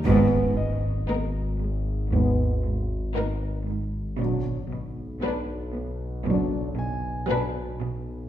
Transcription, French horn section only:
\new Staff \with { instrumentName = "French horn section" } { \time 4/4 \key gis \minor \tempo 4 = 58 <gis b>8 r4. <gis b>8 r4. | <fis d'>8 r4. <fis d'>8 r4. | }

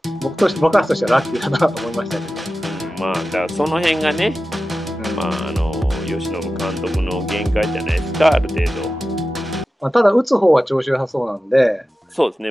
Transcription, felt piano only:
\new Staff \with { instrumentName = "Felt piano" } { \clef bass \time 4/4 \key e \minor \tempo 4 = 174 e8 e'8 g8 e8 e'8 g8 e8 e'8 | g8 e8 e'8 g8 e8 e'8 g8 e8 | e'8 g8 e8 e'8 g8 e8 e'8 g8 | e8 e'8 g8 e8 e'8 g8 fis8 g8 |
e8 e'8 g8 e8 e'8 g8 e8 e'8 | g8 e8 e'8 g8 e8 e'8 g8 e8 | e'8 g8 e8 e'8 g8 e8 e'8 g8 | }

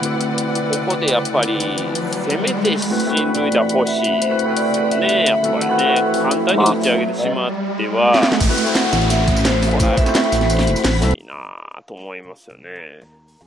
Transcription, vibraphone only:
\new Staff \with { instrumentName = "Vibraphone" } { \time 4/4 \key a \dorian \tempo 4 = 172 r1 | r1 | r4. d''4. e''4 | c''4 d''4 e''2 |
fis''4 e''2. | r1 | r4 fis''4 e''4 c''4 | c''8 e''4. c''2 | }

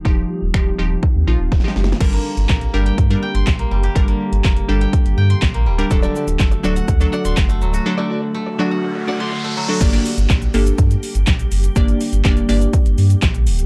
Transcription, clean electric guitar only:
\new Staff \with { instrumentName = "Clean electric guitar" } { \time 4/4 \key g \minor \tempo 4 = 123 r1 | r1 | r1 | r16 <d' fis' a' d''>16 <d' fis' a' d''>16 r8. <d' fis' a' d''>16 r8. <d' fis' a' d''>16 <d' fis' a' d''>16 r4 |
r16 <d' fis' a' d''>16 <d' fis' a' d''>16 r8. <d' fis' a' d''>16 r8. <d' fis' a' d''>16 <d' fis' a' d''>16 r4 | r1 | r1 | }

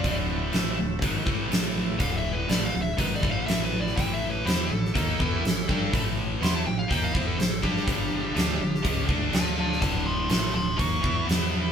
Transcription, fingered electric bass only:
\new Staff \with { instrumentName = "Fingered electric bass" } { \clef bass \time 4/4 \key d \mixolydian \tempo 4 = 123 d,,4 a,,8 d,,8 gis,,8 a,,8 a,,4 | d,,4 a,,8 d,,8 gis,,8 a,,8 a,,4 | a,,4 e,8 a,,8 ees,8 e,8 a,,8 g,8 | a,,4 e,8 a,,8 ees,8 e,8 a,,8 g,8 |
g,,4 d,8 g,,8 cis,8 d,8 d,4 | d,,4 a,,8 d,,8 ees,8 fes,8 e,4 | }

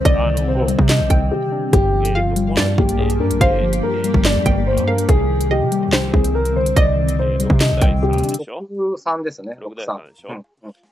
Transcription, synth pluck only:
\new Staff \with { instrumentName = "Synth pluck" } { \time 4/4 \key g \minor \tempo 4 = 143 ees''2~ ees''8 g''8 r4 | r4 f''4 d''4 r4 | f''2~ f''8 g''4 f''8 | r4 ees''4 c''4 r4 |
ees''2~ ees''8 g''8 r4 | }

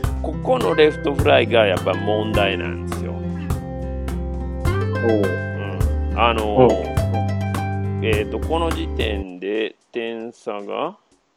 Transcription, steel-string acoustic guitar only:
\new Staff \with { instrumentName = "Steel-string acoustic guitar" } { \clef bass \time 4/4 \key c \major \tempo 4 = 104 << { g4 g4 c'8 g4 c'8 | r4 g4 c'8 g4 c'8 | r4 g4 c'8 g4 c'8 | r4 g4 c'8 g4 c'8 | } \\ { c8 e4 e4. e4 | f,8 f4 f4. f4 | g,8 d4 d4. d4 | g,8 d4 d4. d4 | } >> }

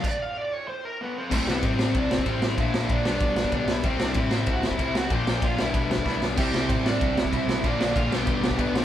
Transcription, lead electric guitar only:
\new Staff \with { instrumentName = "Lead electric guitar" } { \time 4/4 \key c \lydian \tempo 4 = 190 << { r2. <b b'>8 <c' c''>8 | <a a'>8 <b b'>8 <c' c''>4 <d' d''>8 <c' c''>4. | <e' e''>4 <d' d''>8 <d' d''>4. <d' d''>8 <e' e''>8 | <c' c''>8 <d' d''>8 <e' e''>4 <fis' fis''>8 <e' e''>4 <fis' fis''>8 |
<g' g''>4 <f' f''>8 <e' e''>2 r8 | <g' g''>4 r8 <d' d''>4 <e' e''>8 <e' e''>4 | <d' d''>8 <d' d''>8 <f' f''>8 <g' g''>4. <b b'>8 <c' c''>8 | } \\ { d''8 f''8 d''8 cis''8 c''8 bes'8 a'4 | r1 | r1 | r1 |
r1 | r1 | r1 | } >> }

